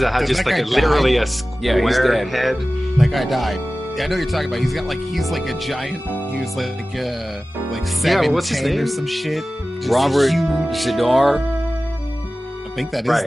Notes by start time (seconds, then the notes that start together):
Already playing: F#1 A#4 F#5 D6
0.49 muted upright bass stroke
0.77 A#1 F#3 A#3 C#4 D4 F#4
1.63 B1 F#3 A3 C#4 D4 E4 A4 E5 C#6 D6
1.69 F#4
2.29 A4
2.53 C#2
2.58 F#4
3.14 F#3 A3 C#4 D4 F#4 G4, muted upright bass stroke
3.42 D2
3.47 A4
4.06 F#4
4.29 F#2
5.17 E2 G3 B3 D4 E4 F#4 F#5 E6
5.23 A4
5.83 G4
6.05 G2 G3 B3 D4 E4 F#5
6.93 D#2 G4 F5 C#6 D#6
7.55 G3 A#3 C#4 D#4 F4
7.82 F2
8.71 A2 F#4 E5 B5 D6
8.77 F#4
9.36 A4
9.59 F#2 F#4
10.22 E4
10.47 D2 A3 B3 D4 E4 F#4
11.35 A1
11.98 D4
12.23 G#1 F#4 G#4 F#5